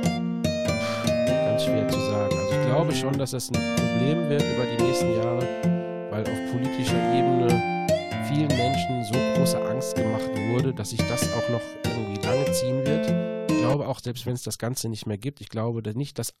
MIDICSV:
0, 0, Header, 1, 3, 480
1, 0, Start_track
1, 0, Key_signature, -2, "major"
1, 0, Tempo, 621118
1, 989, Time_signature, 3, 2, 24, 8
1, 10617, End_track
2, 0, Start_track
2, 0, Title_t, "Steel-string acoustic guitar"
2, 0, Program_c, 0, 25
2, 43, Note_on_c, 0, 77, 90
2, 122, Note_off_c, 0, 77, 0
2, 343, Note_on_c, 0, 75, 76
2, 521, Note_off_c, 0, 75, 0
2, 528, Note_on_c, 0, 74, 78
2, 825, Note_off_c, 0, 74, 0
2, 828, Note_on_c, 0, 75, 82
2, 1484, Note_off_c, 0, 75, 0
2, 1488, Note_on_c, 0, 72, 67
2, 1775, Note_off_c, 0, 72, 0
2, 1784, Note_on_c, 0, 72, 64
2, 2226, Note_off_c, 0, 72, 0
2, 2736, Note_on_c, 0, 74, 84
2, 2906, Note_off_c, 0, 74, 0
2, 2916, Note_on_c, 0, 74, 87
2, 3361, Note_off_c, 0, 74, 0
2, 3398, Note_on_c, 0, 70, 79
2, 3703, Note_off_c, 0, 70, 0
2, 3704, Note_on_c, 0, 72, 75
2, 5105, Note_off_c, 0, 72, 0
2, 5797, Note_on_c, 0, 79, 89
2, 6090, Note_off_c, 0, 79, 0
2, 6093, Note_on_c, 0, 77, 84
2, 6540, Note_off_c, 0, 77, 0
2, 6569, Note_on_c, 0, 77, 85
2, 7018, Note_off_c, 0, 77, 0
2, 7057, Note_on_c, 0, 72, 69
2, 7983, Note_off_c, 0, 72, 0
2, 8494, Note_on_c, 0, 74, 83
2, 8661, Note_off_c, 0, 74, 0
2, 8671, Note_on_c, 0, 74, 90
2, 9153, Note_on_c, 0, 70, 77
2, 9165, Note_off_c, 0, 74, 0
2, 9234, Note_off_c, 0, 70, 0
2, 9451, Note_on_c, 0, 72, 77
2, 10414, Note_off_c, 0, 72, 0
2, 10423, Note_on_c, 0, 63, 51
2, 10427, Note_on_c, 0, 72, 58
2, 10617, Note_off_c, 0, 63, 0
2, 10617, Note_off_c, 0, 72, 0
2, 10617, End_track
3, 0, Start_track
3, 0, Title_t, "Steel-string acoustic guitar"
3, 0, Program_c, 1, 25
3, 0, Note_on_c, 1, 58, 47
3, 24, Note_on_c, 1, 53, 56
3, 471, Note_off_c, 1, 53, 0
3, 502, Note_on_c, 1, 45, 57
3, 805, Note_on_c, 1, 46, 54
3, 806, Note_off_c, 1, 45, 0
3, 967, Note_off_c, 1, 58, 0
3, 977, Note_off_c, 1, 46, 0
3, 980, Note_on_c, 1, 48, 69
3, 983, Note_on_c, 1, 51, 47
3, 989, Note_on_c, 1, 60, 54
3, 1000, Note_on_c, 1, 67, 58
3, 1280, Note_off_c, 1, 60, 0
3, 1289, Note_on_c, 1, 60, 51
3, 1429, Note_off_c, 1, 48, 0
3, 1450, Note_off_c, 1, 51, 0
3, 1459, Note_on_c, 1, 51, 56
3, 1908, Note_off_c, 1, 51, 0
3, 1941, Note_on_c, 1, 50, 52
3, 2242, Note_off_c, 1, 50, 0
3, 2245, Note_on_c, 1, 48, 57
3, 2407, Note_off_c, 1, 60, 0
3, 2413, Note_off_c, 1, 67, 0
3, 2420, Note_off_c, 1, 48, 0
3, 2423, Note_on_c, 1, 46, 62
3, 2736, Note_on_c, 1, 58, 51
3, 2870, Note_off_c, 1, 46, 0
3, 2914, Note_on_c, 1, 53, 57
3, 3356, Note_off_c, 1, 53, 0
3, 3392, Note_on_c, 1, 41, 56
3, 3403, Note_on_c, 1, 62, 52
3, 3700, Note_on_c, 1, 65, 62
3, 3834, Note_off_c, 1, 41, 0
3, 3851, Note_off_c, 1, 58, 0
3, 3854, Note_off_c, 1, 62, 0
3, 3867, Note_on_c, 1, 41, 64
3, 4179, Note_on_c, 1, 57, 53
3, 4312, Note_off_c, 1, 41, 0
3, 4353, Note_on_c, 1, 53, 54
3, 4795, Note_off_c, 1, 53, 0
3, 4833, Note_on_c, 1, 48, 56
3, 4840, Note_on_c, 1, 60, 48
3, 5132, Note_off_c, 1, 65, 0
3, 5135, Note_on_c, 1, 69, 54
3, 5275, Note_off_c, 1, 48, 0
3, 5290, Note_off_c, 1, 69, 0
3, 5292, Note_off_c, 1, 57, 0
3, 5310, Note_on_c, 1, 46, 66
3, 5314, Note_off_c, 1, 60, 0
3, 5315, Note_on_c, 1, 53, 56
3, 5318, Note_on_c, 1, 58, 56
3, 5325, Note_on_c, 1, 62, 50
3, 5328, Note_on_c, 1, 65, 59
3, 5614, Note_off_c, 1, 58, 0
3, 5753, Note_off_c, 1, 46, 0
3, 5784, Note_off_c, 1, 53, 0
3, 5787, Note_on_c, 1, 53, 56
3, 6232, Note_off_c, 1, 53, 0
3, 6269, Note_on_c, 1, 45, 53
3, 6566, Note_off_c, 1, 45, 0
3, 6569, Note_on_c, 1, 43, 52
3, 6734, Note_off_c, 1, 62, 0
3, 6749, Note_off_c, 1, 43, 0
3, 6752, Note_on_c, 1, 41, 65
3, 7059, Note_on_c, 1, 57, 53
3, 7195, Note_off_c, 1, 41, 0
3, 7226, Note_on_c, 1, 53, 57
3, 7672, Note_off_c, 1, 53, 0
3, 7698, Note_on_c, 1, 48, 57
3, 7706, Note_on_c, 1, 60, 52
3, 8001, Note_off_c, 1, 65, 0
3, 8005, Note_on_c, 1, 69, 56
3, 8148, Note_off_c, 1, 48, 0
3, 8165, Note_off_c, 1, 69, 0
3, 8173, Note_off_c, 1, 57, 0
3, 8184, Note_on_c, 1, 51, 66
3, 8188, Note_off_c, 1, 60, 0
3, 8495, Note_on_c, 1, 63, 49
3, 8631, Note_off_c, 1, 51, 0
3, 8668, Note_on_c, 1, 58, 59
3, 9113, Note_off_c, 1, 58, 0
3, 9152, Note_on_c, 1, 46, 59
3, 9159, Note_on_c, 1, 67, 58
3, 9446, Note_off_c, 1, 67, 0
3, 9456, Note_on_c, 1, 67, 59
3, 9595, Note_off_c, 1, 46, 0
3, 9611, Note_off_c, 1, 63, 0
3, 9611, Note_off_c, 1, 67, 0
3, 9632, Note_on_c, 1, 41, 66
3, 9936, Note_on_c, 1, 57, 50
3, 10075, Note_off_c, 1, 41, 0
3, 10105, Note_on_c, 1, 53, 56
3, 10552, Note_off_c, 1, 53, 0
3, 10585, Note_on_c, 1, 43, 58
3, 10617, Note_off_c, 1, 43, 0
3, 10617, Note_off_c, 1, 57, 0
3, 10617, End_track
0, 0, End_of_file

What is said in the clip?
pff, ganz schwer zu sagen. Also ich glaube schon, dass das ein Problem wird über die nächsten Jahre, weil auf politischer Ebene vielen Menschen so große Angst gemacht wurde, dass sich das auch noch irgendwie lange ziehen wird. Ich glaube auch, selbst wenn es das Ganze nicht mehr gibt, ich glaube nicht, dass